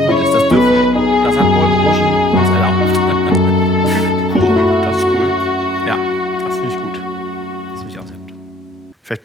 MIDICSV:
0, 0, Header, 1, 3, 480
1, 0, Start_track
1, 0, Tempo, 881057
1, 277, Time_signature, 4, 2, 24, 8
1, 763, Tempo, 927357
1, 1243, Tempo, 1003344
1, 4399, End_track
2, 0, Start_track
2, 0, Title_t, "Violin section"
2, 0, Program_c, 0, 48
2, 49, Note_on_c, 0, 73, 63
2, 280, Note_off_c, 0, 73, 0
2, 288, Note_on_c, 0, 71, 72
2, 518, Note_off_c, 0, 71, 0
2, 529, Note_on_c, 0, 68, 74
2, 1235, Note_off_c, 0, 68, 0
2, 1251, Note_on_c, 0, 66, 52
2, 1718, Note_off_c, 0, 66, 0
2, 1721, Note_on_c, 0, 69, 48
2, 2213, Note_off_c, 0, 69, 0
2, 2216, Note_on_c, 0, 66, 49
2, 3816, Note_off_c, 0, 66, 0
2, 4399, End_track
3, 0, Start_track
3, 0, Title_t, "Felt piano"
3, 0, Program_c, 1, 0
3, 0, Control_c, 1, 64, 127
3, 0, Note_on_c, 1, 49, 33
3, 0, Note_on_c, 1, 64, 34
3, 47, Note_off_c, 1, 64, 0
3, 47, Note_on_c, 1, 64, 37
3, 182, Note_off_c, 1, 49, 0
3, 276, Note_on_c, 1, 35, 50
3, 279, Note_off_c, 1, 64, 0
3, 287, Control_c, 1, 64, 0
3, 381, Control_c, 1, 64, 127
3, 519, Note_on_c, 1, 63, 35
3, 764, Note_on_c, 1, 42, 37
3, 907, Note_off_c, 1, 63, 0
3, 999, Note_on_c, 1, 63, 37
3, 1147, Note_off_c, 1, 42, 0
3, 1223, Note_off_c, 1, 35, 0
3, 1245, Note_on_c, 1, 42, 37
3, 1379, Note_off_c, 1, 63, 0
3, 1472, Note_on_c, 1, 63, 32
3, 1617, Note_off_c, 1, 42, 0
3, 1716, Note_on_c, 1, 42, 30
3, 1863, Note_off_c, 1, 63, 0
3, 1966, Note_on_c, 1, 63, 29
3, 2115, Note_off_c, 1, 42, 0
3, 2210, Note_on_c, 1, 42, 32
3, 2211, Note_off_c, 1, 63, 0
3, 2221, Control_c, 1, 64, 0
3, 2244, Note_on_c, 1, 54, 31
3, 2276, Note_on_c, 1, 57, 30
3, 2303, Control_c, 1, 64, 127
3, 2311, Note_on_c, 1, 64, 30
3, 2344, Note_on_c, 1, 66, 29
3, 2379, Note_on_c, 1, 76, 29
3, 3811, Note_off_c, 1, 42, 0
3, 3845, Note_off_c, 1, 54, 0
3, 3876, Note_off_c, 1, 57, 0
3, 3911, Note_off_c, 1, 64, 0
3, 3944, Note_off_c, 1, 66, 0
3, 3979, Note_off_c, 1, 76, 0
3, 4399, End_track
0, 0, End_of_file